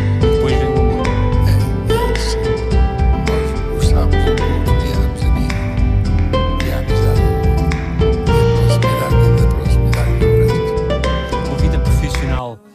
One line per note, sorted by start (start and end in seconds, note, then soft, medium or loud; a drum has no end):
0.00 0.16 G1 medium
0.00 1.60 G3 medium
0.00 0.21 B3 soft
0.00 1.66 B3 soft
0.00 0.20 D4 soft
0.00 0.47 D4 soft
0.00 0.21 G4 soft
0.00 0.21 A4 soft
0.00 0.23 B4 loud
0.20 1.01 A1 medium
0.20 0.47 G3 soft
0.20 0.49 B3 medium
0.20 0.48 D4 medium
0.20 0.35 G4 soft
0.20 0.48 A4 medium
0.20 0.50 A4 medium
0.20 kick medium
0.20 shaker soft
0.34 0.76 A4 medium
0.34 shaker soft
0.48 0.90 G3 medium
0.48 0.90 B3 medium
0.48 1.03 D4 soft
0.48 0.91 D4 soft
0.48 1.00 G4 medium
0.48 0.89 A4 medium
0.48 kick medium
0.48 shaker medium
0.76 0.90 G4 medium
0.76 kick medium
0.76 shaker soft
0.90 1.31 G3 medium
0.90 1.33 B3 medium
0.90 1.32 D4 medium
0.90 1.31 A4 soft
0.90 1.32 A4 medium
0.99 1.05 C5 medium
1.04 1.27 G1 medium
1.04 1.66 D4 medium
1.04 1.44 B4 medium
1.04 finger snap medium
1.04 shaker medium
1.32 1.55 G1 medium
1.32 1.58 G3 soft
1.32 1.61 B3 medium
1.32 1.60 D4 soft
1.32 2.44 A4 medium
1.32 1.62 A4 medium
1.32 kick medium
1.32 shaker soft
1.59 1.83 A1 medium
1.59 2.02 G3 medium
1.59 5.11 G3 medium
1.59 2.02 C4 medium
1.59 2.00 E4 medium
1.59 2.02 G4 medium
1.59 shaker soft
1.87 2.33 A1 medium
1.87 3.82 C4 soft
1.87 2.34 B4 medium
1.87 shaker soft
2.02 2.43 C4 soft
2.02 2.44 E4 medium
2.02 2.44 G4 soft
2.15 2.71 E4 medium
2.15 finger snap loud
2.15 shaker medium
2.34 2.45 A4 medium
2.43 2.89 B1 medium
2.43 2.69 G3 medium
2.43 2.70 C4 medium
2.43 2.72 E4 medium
2.43 2.99 G4 medium
2.43 2.71 G4 medium
2.43 2.52 A4 medium
2.43 shaker soft
2.57 shaker soft
2.70 3.13 G3 medium
2.70 3.13 C4 medium
2.70 3.26 E4 medium
2.70 3.11 E4 medium
2.70 3.29 G4 medium
2.70 3.12 G4 soft
2.70 kick medium
2.70 shaker medium
2.98 3.45 C2 medium
2.98 3.54 G4 medium
2.98 kick medium
2.98 shaker soft
3.13 3.56 A2 medium
3.13 3.53 G3 soft
3.13 3.54 C4 soft
3.13 3.55 E4 medium
3.13 3.55 G4 medium
3.27 4.38 E4 medium
3.27 3.66 A4 medium
3.27 finger snap loud
3.27 shaker medium
3.54 3.78 F1 medium
3.54 3.80 G3 soft
3.54 3.82 C4 medium
3.54 3.83 E4 medium
3.54 4.66 G4 medium
3.54 3.83 G4 medium
3.54 shaker soft
3.81 4.28 E1 medium
3.81 4.24 G3 medium
3.81 4.10 B3 medium
3.81 4.23 B3 medium
3.81 4.24 D4 medium
3.81 4.22 E4 medium
3.81 kick medium
3.81 shaker medium
4.10 6.32 B3 soft
4.10 4.26 G4 medium
4.10 shaker soft
4.23 4.64 G3 soft
4.23 4.66 B3 soft
4.23 4.65 D4 soft
4.23 4.66 E4 medium
4.23 4.32 A4 medium
4.38 4.61 E1 medium
4.38 4.93 D4 medium
4.38 4.48 B4 medium
4.38 finger snap loud
4.38 shaker medium
4.65 5.45 A1 medium
4.65 4.92 G3 medium
4.65 4.94 B3 medium
4.65 4.94 D4 medium
4.65 4.95 E4 medium
4.65 5.21 G4 medium
4.65 5.74 B4 medium
4.65 kick medium
4.65 shaker soft
4.80 shaker soft
4.94 5.35 G3 soft
4.94 5.34 B3 medium
4.94 5.48 D4 medium
4.94 5.35 D4 medium
4.94 5.33 E4 medium
4.94 kick medium
4.94 shaker medium
5.21 5.77 G4 medium
5.21 kick medium
5.21 shaker soft
5.35 5.78 E2 medium
5.35 5.78 E3 medium
5.35 5.76 G3 medium
5.35 5.77 B3 medium
5.35 5.77 D4 medium
5.35 5.77 E4 medium
5.49 5.72 G1 medium
5.49 6.11 D4 medium
5.49 finger snap medium
5.49 shaker medium
5.77 6.00 G1 medium
5.77 6.03 G3 medium
5.77 6.05 B3 medium
5.77 6.05 D4 medium
5.77 6.06 E4 medium
5.77 6.87 G4 soft
5.77 kick medium
5.77 shaker soft
6.04 6.28 E1 medium
6.04 8.26 E3 medium
6.04 6.46 G3 medium
6.04 6.47 B3 medium
6.04 6.47 C4 medium
6.04 6.45 E4 medium
6.04 shaker medium
6.19 finger snap soft
6.32 6.78 E1 medium
6.32 8.32 B3 soft
6.32 6.89 C5 medium
6.32 shaker soft
6.46 6.86 G3 soft
6.46 6.87 C4 soft
6.46 6.88 E4 soft
6.60 7.15 E4 medium
6.60 finger snap loud
6.60 shaker medium
6.87 7.11 G1 medium
6.87 7.14 G3 medium
6.87 7.16 B3 medium
6.87 7.15 C4 medium
6.87 7.17 E4 medium
6.87 7.43 G4 medium
6.87 7.15 A4 medium
6.87 shaker soft
7.02 shaker soft
7.15 7.39 E2 medium
7.15 7.57 G3 medium
7.15 7.57 B3 medium
7.15 7.57 C4 soft
7.15 7.70 E4 medium
7.15 7.56 E4 medium
7.15 7.96 G4 medium
7.15 kick medium
7.15 shaker medium
7.43 7.66 D2 medium
7.43 7.99 G4 medium
7.43 kick medium
7.43 shaker soft
7.57 8.00 E2 soft
7.57 8.00 E3 medium
7.57 7.97 G3 medium
7.57 7.99 B3 medium
7.57 7.98 C4 soft
7.57 7.99 E4 medium
7.57 shaker soft
7.71 8.32 E4 medium
7.71 finger snap medium
7.71 muted upright bass stroke soft
7.71 shaker medium
7.85 7.97 C2 medium
7.98 8.22 E2 medium
7.98 8.26 G3 medium
7.98 8.28 B3 medium
7.98 8.27 C4 medium
7.98 8.28 E4 medium
7.98 8.27 G4 medium
7.98 8.08 A4 medium
7.98 kick medium
7.98 shaker soft
8.13 shaker soft
8.26 8.50 A#1 medium
8.26 8.81 D3 medium
8.26 10.48 F3 medium
8.26 8.83 G3 medium
8.26 8.83 D4 medium
8.26 8.84 F4 medium
8.26 9.09 G4 medium
8.26 8.69 A#4 medium
8.26 kick medium
8.26 crash medium
8.26 shaker medium
8.54 8.88 A#1 medium
8.54 9.91 D4 soft
8.54 shaker soft
8.70 8.75 D5 medium
8.82 9.24 D3 medium
8.82 9.25 G3 medium
8.82 9.36 A#3 medium
8.82 9.24 D4 medium
8.82 9.22 F4 medium
8.82 9.11 C5 medium
8.82 finger snap loud
8.82 shaker medium
9.10 9.33 A#1 medium
9.10 9.65 G4 medium
9.10 9.63 A#4 medium
9.10 kick medium
9.10 shaker soft
9.23 9.65 G3 soft
9.23 9.66 D4 soft
9.23 9.65 F4 medium
9.23 shaker soft
9.37 9.60 D2 medium
9.37 10.20 A#3 soft
9.37 kick medium
9.37 shaker medium
9.65 10.11 A#1 medium
9.65 10.07 D3 medium
9.65 10.08 G3 medium
9.65 10.08 D4 medium
9.65 10.06 F4 medium
9.65 10.48 G4 medium
9.65 kick medium
9.65 shaker soft
9.92 10.54 D4 medium
9.92 finger snap loud
9.92 shaker medium
10.07 10.47 G3 soft
10.07 10.49 D4 soft
10.07 10.48 F4 soft
10.21 10.44 A#1 medium
10.21 10.54 A#3 soft
10.21 10.47 A4 medium
10.21 kick medium
10.21 shaker soft
10.47 10.71 C2 medium
10.47 11.02 E3 medium
10.47 12.39 G3 medium
10.47 11.03 G3 medium
10.47 11.05 C4 medium
10.47 11.05 E4 medium
10.47 11.31 G4 medium
10.47 10.90 B4 loud
10.47 shaker medium
10.76 11.10 C2 medium
10.76 12.13 E4 soft
10.76 shaker soft
10.90 10.95 D5 loud
11.03 11.45 E3 medium
11.03 11.46 G3 medium
11.03 11.59 C4 soft
11.03 11.45 C4 medium
11.03 11.43 E4 medium
11.03 11.30 C5 medium
11.03 finger snap loud
11.03 shaker medium
11.31 11.54 C2 medium
11.31 11.86 G4 medium
11.31 11.84 B4 medium
11.31 shaker soft
11.44 11.87 G3 soft
11.44 11.87 C4 soft
11.44 11.86 E4 medium
11.44 shaker soft
11.59 11.82 B1 medium
11.59 12.39 C4 medium
11.59 kick medium
11.59 shaker medium
11.86 12.32 C2 medium
11.86 12.28 E3 medium
11.86 12.29 G3 medium
11.86 12.28 C4 medium
11.86 12.39 G4 medium
11.86 kick medium
11.86 shaker soft
11.90 12.27 E4 medium
12.14 12.39 E4 medium
12.14 finger snap loud
12.14 shaker medium
12.28 12.39 G3 soft
12.28 12.39 C4 soft
12.28 12.39 E4 medium